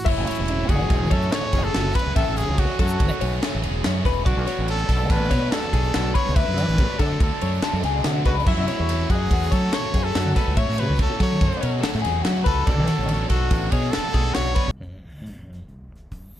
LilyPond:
<<
  \new Staff \with { instrumentName = "Clean electric guitar" } { \time 5/4 \key fis \minor \tempo 4 = 143 e''8 cis''4 fis'4 cis''8 a'8 gis'8 fis'8 b'8 | e''8 cis''4 a'4 cis''8 a'8 gis'8 fis'8 b'8 | d''8 cis''4 a'4 cis''8 a'8 gis'8 fis'8 b'8 | e''8 cis''4 a'4 cis''8 a'8 gis'8 fis'8 b'8 |
e''8 cis''4 fis'4 cis''8 a'8 gis'8 fis'8 b'8 | e''8 cis''4 a'4 cis''8 a'8 gis'8 fis'8 b'8 | d''8 cis''4 a'4 cis''8 a'8 gis'8 fis'8 b'8 | }
  \new Staff \with { instrumentName = "Trumpet" } { \time 5/4 \key fis \minor e'4. gis'4 a'8 cis''8. a'8. b'8 | a'8 gis'8 fis'8 fis'4. r2 | fis'4 a'4 b'4 a'4. cis''8 | b'4. a'8 a'4 r4. fis'8 |
e'4. gis'4 a'8 cis''8. a'8. a'8 | cis''8 b'8 a'8 cis''4. r4. a'8~ | a'4. fis'4 gis'8 a'4 cis''4 | }
  \new Staff \with { instrumentName = "Overdriven electric guitar" } { \time 5/4 \key fis \minor <fis, cis fis a cis'>8 <fis a cis'>8 <cis fis a cis'>8 <fis, cis fis a cis'>8 <cis fis a cis'>8 <fis a cis'>8 <fis, cis fis a cis'>8 <fis a cis'>8 <fis, cis fis a cis'>8 <fis a cis'>8 | <fis, cis fis a cis'>8 <fis a cis'>8 <cis fis a cis'>8 <fis, cis fis a cis'>8 <cis fis a cis'>8 <fis a cis'>8 <fis, cis fis a cis'>8 <fis a cis'>8 <fis, cis fis a cis'>8 <fis a cis'>8 | <b, fis b d'>8 <fis b d'>8 <b, fis b d'>8 <b, fis b d'>8 <b, fis b d'>8 <fis b d'>8 <b, fis b d'>8 <fis b d'>8 <b, fis b d'>8 <fis b d'>8 | <d fis a d'>8 <fis a d'>8 <d fis a d'>8 <d fis a d'>8 <d fis a d'>8 <fis a d'>8 <d fis a d'>8 <fis a d'>8 <d fis a d'>8 <fis a d'>8 |
<fis a cis' fis'>8 <a cis' fis'>8 <fis a cis' fis'>8 <fis a cis' fis'>8 <fis a cis' fis'>8 <a cis' fis'>8 <fis a cis' fis'>8 <a cis' fis'>8 <fis a cis' fis'>8 <a cis' fis'>8 | <fis a cis' fis'>8 <a cis' fis'>8 <fis a cis' fis'>8 <fis a cis' fis'>8 <fis a cis' fis'>8 <a cis' fis'>8 <fis a cis' fis'>8 <a cis' fis'>8 <fis a cis' fis'>8 <a cis' fis'>8 | <b, fis b d' fis'>8 <b d' fis'>8 <fis b d' fis'>8 <b, fis b d' fis'>8 <fis b d' fis'>8 <b d' fis'>8 <b, fis b d' fis'>8 <b d' fis'>8 <b, fis b d' fis'>8 <b d' fis'>8 | }
  \new Staff \with { instrumentName = "Clean electric guitar" } { \clef bass \time 5/4 \key fis \minor <a, e>1 r4 | r1 r4 | r1 r4 | r1 r4 |
r1 r4 | r1 r4 | r1 r4 | }
  \new Staff \with { instrumentName = "Fingered electric bass" } { \clef bass \time 5/4 \key fis \minor fis,,16 fis,,16 r16 e,,8. fis,,8 e,,8 fis,8 r8 fis,,8 fis,,8 r16 cis,16 | a,,16 a,,8 cis,8 r16 fis,8 fis,,16 r16 b,,8 r16 a,,16 e,,8 fis,8 e,,8 | b,,16 b,,16 r16 a,,8. b,,8 a,,8 b,8 r8 b,,8 b,,8 r16 cis,16 | d,16 fis,8 a,,8 r16 d8 d,16 r16 fis,8 r16 fis,16 cis,8 d8 cis,8 |
fis,16 fis,16 r16 e,8. fis,8 e,8 fis8 r8 fis,8 fis,8 r16 cis,16 | a,16 a,8 cis,8 r16 fis8 fis,16 r16 b,8 r16 a,16 e,8 fis8 cis,8 | b,,16 b,,16 r16 a,,8. b,,8 a,,8 b,8 r8 b,,8 b,,8 r16 b,,16 | }
  \new DrumStaff \with { instrumentName = "Drums" } \drummode { \time 5/4 <cymc bd>8 cymr8 cymr8 <bd cymr>8 <bd cymr sn>8 <bd cymr>8 <cymr sn>8 <bd cymr sn>8 <cymr sn>8 <bd cymr>8 | <bd cymr>8 cymr8 <bd cymr>8 <bd cymr>8 <bd cymr>8 cymr8 <cymr sn>8 cymr8 <cymr sn>8 <bd cymr sn>8 | <bd cymr>8 <cymr sn>8 cymr8 <bd cymr sn>8 <bd cymr sn>8 <bd cymr sn>8 <cymr sn>8 <bd cymr>8 <cymr sn>8 <bd cymr>8 | <bd cymr>8 <cymr sn>8 <bd cymr>8 <bd cymr sn>8 <bd cymr>8 cymr8 <cymr sn>8 <cymr sn>8 <cymr sn>8 <bd cymr>8 |
<cymc bd>8 <cymr sn>8 <cymr sn>8 <bd cymr>8 <bd cymr sn>8 <bd cymr>8 <cymr sn>8 <bd cymr>8 <cymr sn>8 <bd cymr sn>8 | <bd cymr>8 cymr8 <bd cymr>8 <bd cymr>8 <bd cymr>8 cymr8 <cymr sn>8 <cymr sn>8 <cymr sn>8 <bd cymr>8 | <bd cymr>8 <cymr sn>8 cymr8 <bd cymr sn>8 <bd cymr sn>8 <bd cymr>8 <cymr sn>8 <bd cymr>8 <cymr sn>8 <bd cymr>8 | }
>>